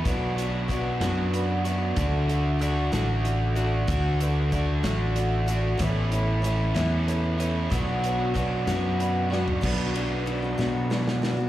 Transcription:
<<
  \new Staff \with { instrumentName = "Grand piano" } { \time 6/8 \key b \minor \tempo 4. = 63 << { r2 b''8 e''8 | r2. | r2. | r2. |
r2 b''16 g''16 fis''8 | r2. | } \\ { <fis' b' d''>8 <fis' b' d''>8 <fis' b' d''>4 <fis' b' d''>8 <fis' b' d''>8 | <fis' a' d''>8 <fis' a' e''>8 <fis' a' d''>4 <fis' a' d''>8 <fis' a' d''>8~ | <fis' a' d''>8 <fis' a' b'>8 <fis' a' d''>4 <fis' a' d''>8 <fis' a' d''>8 | <a' b' cis''>8 <a' b' cis''>8 <a' b' cis''>4 <a' b' cis''>8 <a' b' cis''>8 |
<fis' b' d''>8 <fis' b' cis''>8 <fis' b' d''>4 <fis' b' d''>8 <fis' b' d''>8 | <d' fis' b' d''>8 <d' fis' b' d''>8 <d' fis' b' d''>4 <d' fis' b' d''>8 <d' fis' b' d''>8 | } >> }
  \new Staff \with { instrumentName = "Overdriven electric guitar" } { \time 6/8 \key b \minor <b, fis b d' fis'>8 <b d' fis'>8 <fis b d' fis'>8 <b, fis b d' fis'>4 <b d' fis'>8 | <d a d' fis'>8 <a d' fis'>8 <d a d' fis'>8 <d a d' fis'>4 <a d' fis'>8 | <d a d' fis'>8 <a d' fis'>8 <d a d' fis'>8 <d a d' fis'>4 <a d' fis'>8 | <a, e a cis' e'>8 <a cis' e'>8 <e a cis' e'>8 <a, e a cis' e'>4 <a cis' e'>8 |
<b, fis b d' fis'>8 <b d' fis'>8 <fis b d' fis'>8 <b, fis b d' fis'>4 <b d' fis'>8 | <b, fis b d' fis' b'>2. | }
  \new Staff \with { instrumentName = "Steel-string acoustic guitar" } { \time 6/8 \key b \minor <b, fis b d' fis'>4 <fis b d' fis'>8 <b, fis b d' fis'>4 <b d' fis'>8 | <d a d' fis'>4 <d a d' fis'>8 <d a d' fis'>4 <a d' fis'>8 | <d a d' fis'>4 <d a d' fis'>8 <d a d' fis'>4 <a d' fis'>8 | <a, e b cis' e'>4 <e b cis' e'>8 <a, e b cis' e'>4 <b cis' e'>8 |
<b, fis b d' fis'>4 <fis b d' fis'>8 <b, fis b d' fis'>4 <b d' fis'>8 | <b, fis b d' fis'>8 <fis b d' fis'>8 <fis b d' fis'>16 <b d' fis'>16 <b, fis b d' fis'>8 <fis b d' fis'>8 <fis b d' fis'>16 <b d' fis'>16 | }
  \new Staff \with { instrumentName = "Fingered electric bass" } { \clef bass \time 6/8 \key b \minor b,,4. fis,4. | d,4. a,,4. | d,4. a,,4. | a,,4. e,4. |
b,,4. fis,4. | b,,4. b,4. | }
  \new DrumStaff \with { instrumentName = "Drums" } \drummode { \time 6/8 <hh bd>8 hh8 <hh bd>8 <hh sn>8 hh8 hh8 | <hh bd>8 hh8 hh8 <hh sn>8 hh8 hh8 | <hh bd>8 hh8 <hh bd>8 <hh sn>8 hh8 hh8 | <hh bd>8 hh8 hh8 <hh sn>8 hh8 hh8 |
<hh bd>8 hh8 <hh bd>8 <hh sn>8 hh8 sn16 tomfh16 | <cymc bd>8 cymr8 cymr8 sn8 sn16 sn16 sn8 | }
>>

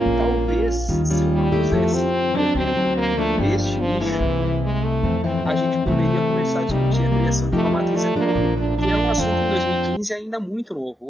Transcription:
<<
  \new Staff \with { instrumentName = "Tine electric piano" } { \time 4/4 \key f \major \tempo 4 = 145 r1 | r1 | r1 | r8 e''2~ e''8 r4 |
r2. d''4~ | d''8 r4. f''16 a''4.~ a''16 | }
  \new Staff \with { instrumentName = "French horn" } { \time 4/4 \key f \major bes4. r4. g4 | a8 c'4 d'8 c'4 bes8 a8 | g8 g8 f8 e4. gis8 a8~ | a8 c'8 c'4 a2 |
g8 bes4 r8 a8 g8 a8 bes8~ | bes8 d'8 d'4 c'2 | }
  \new Staff \with { instrumentName = "Nylon-string guitar" } { \time 4/4 \key f \major << { <aes des' f'>4 <aes des' f'>8 r8 <g des' f'>8 <g des' f'>4 <a e' g'>8~ | <a e' g'>4 r8 <ges c' ees'>4 <fis c' ees'>4 <f bes d'>8~ | <f bes d'>4. <aes bes e'>4 <gis bes e'>4. | <e a c'>8 <e a c'>8 <e a c'>4 <e a c'>4. r8 |
<g bes ees'>8 r8 <g bes ees'>4 <a ees' g'>4. <f d'>8~ | <f d'>8 <f a d'>8 <f a d'>4 <f a d'>2 | } \\ { bes,2 ees2 | f2 d2 | g,2 c2 | f,2 c2 |
c2 f2 | bes,2 f,2 | } >> }
  \new Staff \with { instrumentName = "Upright bass" } { \clef bass \time 4/4 \key f \major bes,,2 ees,2 | f,2 d,2 | g,,2 c,2 | f,2 c,8 r4. |
c,2 f,8 r4. | bes,,2 f,8 r4. | }
>>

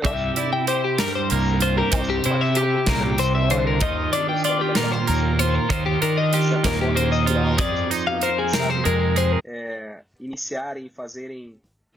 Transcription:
<<
  \new Staff \with { instrumentName = "Clean electric guitar" } { \time 6/8 \key c \minor \tempo 4. = 64 e''8 d''16 g''16 c''16 g'16 bes'16 c''16 bes'8 c''16 bes'16 | c''16 g'16 c''16 e''16 g'8 bes'16 g'16 c''16 e''16 c''16 bes'16 | ees''8 d''16 g''16 d''16 g'16 bes'16 c''16 bes'8 c''16 bes'16 | c''16 g'16 bes'16 ees''16 g'8 bes'16 g'16 c''16 ees''16 c''16 bes'16 |
d''8 c''16 f''16 c''16 aes'16 bes'16 c''16 bes'8 c''16 bes'16 | }
  \new Staff \with { instrumentName = "Clean electric guitar" } { \time 6/8 \key c \minor << { g'8 e'8 g'4 bes8 f'16 g'16 | g'8 e'8 g'2 | f'8 d'8 f'4 bes8 f'8 | f'8 d'8 f'4 bes8 f'8 |
aes'8 ees'8 bes'4 aes8 aes'8 | } \\ { c4. g,4. | c4. bes,8 c8 d8 | ees4. bes,4. | ees4. bes,4. |
f,4. c4. | } >> }
  \new Staff \with { instrumentName = "Fingered electric bass" } { \clef bass \time 6/8 \key c \minor c,8 r4. c,4 | c,8 c4 c,4. | ees,8 r4. ees,4 | ees,8 ees4 ees,4. |
f,8 r4. f,4 | }
  \new DrumStaff \with { instrumentName = "Drums" } \drummode { \time 6/8 <hh bd>8 hh8 hh8 <hh sn>8 hh8 hh8 | <hh bd>8 hh8 hh8 <hh bd sn>8 hh8 hh8 | <hh bd>8 hh8 hh8 <hh sn>8 hh8 hh8 | <hh bd>8 hh8 hh8 <hh bd sn>8 hh8 hh8 |
<hh bd>8 hh8 hh8 <hh sn>8 hh8 hh8 | }
>>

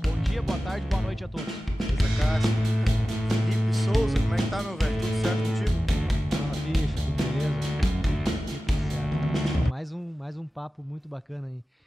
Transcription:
<<
  \new Staff \with { instrumentName = "Fingered electric bass" } { \clef bass \time 9/8 \key a \major \tempo 4. = 93 a,,8 cis,4. a,16 r2 r16 | a,8 a,4. a,8 a,2 | cis8 a,8 r4 a,2 e,8 | d,8 d,4. d,8 d,2 |
fis,8 d,8 r4 d,2 b,,8 | }
  \new DrumStaff \with { instrumentName = "Drums" } \drummode { \time 9/8 <hh bd>8 <hh bd>8 <hh sn>8 hh8 <hh bd>4 sn16 sn8 bd16 sn16 bd16 | <cymc bd>8 <hh bd>8 <hh sn>8 hh8 <hh bd>8 <hh sn>8 <hh sn>8 hh8 <hh sn>8 | <hh bd>8 <hh bd>8 <hh sn>8 hh8 <hh bd sn>8 <hh sn>8 <hh sn>8 hh8 <hh bd>8 | <hh bd>8 <hh bd>8 <hh sn>8 <hh sn>8 <hh bd sn>8 hh8 <hh sn>8 hh8 <hh sn>8 |
<hh bd>8 <hh bd>8 <hh sn>8 <hh sn>8 <hh bd sn>8 hh8 tommh16 tommh16 sn16 sn16 tomfh16 tomfh16 | }
>>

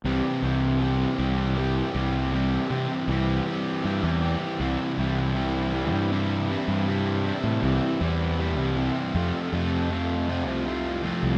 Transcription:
<<
  \new Staff \with { instrumentName = "Distorted electric guitar" } { \clef bass \time 6/8 \key c \major \tempo 4. = 53 <c e g c' g'>8 <g c' g'>8 <e g c' g'>8 <g c' g'>8 <e g c' g'>8 <g c' g'>8 | <c e g c' g'>8 <g c' g'>8 <e g c' g'>8 <g c' g'>8 <e g c' g'>8 <g c' g'>8 | <c e g c' e'>8 <c e g c' e'>8 <c e g c' e'>8 <c e g c' e'>8 <c e g c' e'>8 <c e g c' e'>8 | <c e g c' e'>8 <c e g c' e'>8 <c e g c' e'>8 <c e g c' e'>8 <c e g c' e'>8 <c e g c' e'>8 |
<f, c f a c' f'>8 <f, c f a c' f'>8 <f, c f a c' f'>8 <f, c f a c' f'>8 <f, c f a c' f'>8 <f, c f a c' f'>8 | }
  \new Staff \with { instrumentName = "Fingered electric bass" } { \clef bass \time 6/8 \key c \major c,16 r16 c,4 c,4 c,8~ | c,8 c16 r16 c,8 r8 g,16 e,8 r16 | c,16 r16 c,4~ c,16 g,4 g,16~ | g,8. a,16 c,16 r16 e,8. c,8 r16 |
f,16 r16 f,4~ f,16 c,4 c,16 | }
>>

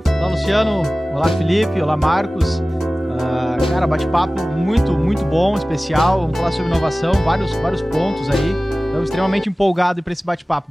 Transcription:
<<
  \new Staff \with { instrumentName = "Overdriven electric guitar" } { \time 12/8 \key a \mixolydian \tempo 4. = 51 e''2 r1 | r2 a'8 g'8 a'4 a'8 g'4 a'8 | }
  \new Staff \with { instrumentName = "Upright piano" } { \time 12/8 \key a \mixolydian << { r1 r4 fis''16 g''16 a''8 | r1. | } \\ { <e' fis' a' c''>8 <e' fis' a' b'>8 <e' fis' a' c''>8 <e' fis' a' c''>8 <e' fis' a' d''>8 <e' fis' a' c''>8 <e' fis' a' c''>8 <e' fis' a' c''>8 <e' fis' a' c''>8 <e' fis' a' c''>8 <e' fis' a' c''>8 <e' fis' a' c''>8 | <cis' e' g' b'>8 <cis' e' g' cis''>8 <cis' e' g' b'>8 <cis' e' g' b'>8 <cis' e' g' b'>8 <cis' e' g' b'>8 <cis' e' g' b'>8 <cis' e' g' b'>8 <cis' e' g' b'>8 <cis' e' g' b'>8 <cis' e' g' b'>8 <cis' e' g' a'>8 | } >> }
  \new Staff \with { instrumentName = "Tonewheel organ" } { \time 12/8 \key a \mixolydian <cis' f' g'>8 <c' e' fis'>1~ <c' e' fis'>4. | <b cis' g'>1. | }
  \new Staff \with { instrumentName = "Fingered electric bass" } { \clef bass \time 12/8 \key a \mixolydian d,4. fis,4. e,4. d,4. | cis,4. b,,4. a,,4. gis,,4. | }
  \new DrumStaff \with { instrumentName = "Drums" } \drummode { \time 12/8 <hh bd>8 hh8 hh8 <hh sn>8 hh8 <hh bd>8 <hh bd>8 hh8 hh8 <hh sn>8 hh8 hh8 | <hh bd>8 hh8 hh8 <hh sn>8 hh8 <hh bd>8 <hh bd>8 hh8 hh8 <hh sn>8 hh8 hh8 | }
>>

